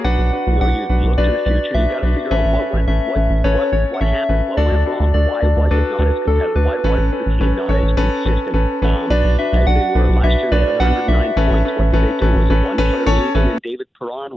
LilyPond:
<<
  \new Staff \with { instrumentName = "Soft synth lead" } { \time 4/4 \key b \minor \tempo 4 = 106 fis''4 fis''4 d''8 d''8 e''4 | e''4 e''4 cis''8 cis''16. fis''32 e''4 | d''4 d''4 b'4 a'8 b'8~ | b'2.~ b'8 r8 |
d''8 e''8 fis''4 e''8 d''8 fis''8 e''8~ | e''4. r2 r8 | }
  \new Staff \with { instrumentName = "Grand piano" } { \time 4/4 \key b \minor <d' fis' b'>8 <d' fis' b'>8 <d' fis' b'>8 <d' fis' b'>8 <d' fis' b'>8 <d' fis' b'>8 <d' fis' b'>8 <d' fis' b'>8 | <cis' a' b'>8 <cis' a' b'>8 <cis' a' b'>8 <cis' a' b'>8 <cis' a' b'>8 <cis' a' cis''>8 <cis' a' cis''>8 <cis' a' b'>8 | <d' fis' a'>8 <d' fis' a'>8 <d' fis' a'>8 <d' fis' a'>8 <d' fis' a'>8 <d' fis' a'>8 <d' fis' a'>8 <d' fis' a'>8 | <cis' a' b'>8 <cis' a' b'>8 <cis' a' b'>8 <cis' a' cis''>8 <cis' a' b'>8 <cis' a' b'>8 <cis' a' b'>8 <cis' a' b'>8 |
<d' fis' b'>8 <d' fis' b'>8 <d' fis' d''>8 <d' fis' b'>8 <d' fis' b'>8 <d' fis' b'>8 <d' fis' b'>8 <d' fis' b'>8 | <cis' a' b'>8 <cis' a' b'>8 <cis' a' b'>8 <cis' a' b'>8 <cis' a' b'>8 <cis' a' b'>8 <cis' a' cis'' cis'''>8 <cis' a' b' e''>8 | }
  \new Staff \with { instrumentName = "Analog synth bass" } { \clef bass \time 4/4 \key b \minor b,,16 b,,16 r16 b,,16 b,,16 r16 b,,16 b,,16 b,,16 r16 b,,16 r16 b,,16 r16 b,,16 r16 | a,,16 a,,16 r16 a,,16 a,,16 r16 a,,16 a,,16 a,,16 r16 a,,16 r16 a,,16 r16 a,,16 r16 | d,16 d,16 r16 d,16 d,16 r16 d,16 d,16 d,16 r16 d,16 r16 d,16 r16 d,16 r16 | a,,16 a,,16 r16 a,,16 a,,16 r16 a,,16 a,,16 a,,16 r16 a,,16 r16 a,,16 r16 a,,16 r16 |
b,,16 b,,16 r16 b,,16 b,,16 r16 b,,16 b,,16 b,,16 r16 b,,16 r16 b,,16 r16 b,,16 r16 | a,,16 a,,16 r16 a,,16 a,,16 r16 a,,16 a,,16 a,,16 r16 a,,16 r16 a,,16 r16 a,,16 r16 | }
>>